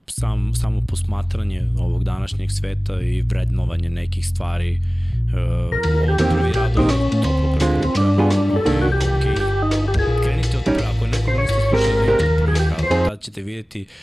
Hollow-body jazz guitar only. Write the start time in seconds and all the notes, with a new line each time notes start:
6.19 D#3 A#3 C4 G4
6.78 D#3 A#3 C4 G4
7.61 D3 G#3 C4 F4
8.18 G3 B3 F4 G#4
8.66 D#3 A#3 D4
10.66 G3 C#4 D#4
11.73 G#3 C4 G4 A#4
12.08 G#3 C4 G4 A#4
12.91 F3 C4 D#4 G#4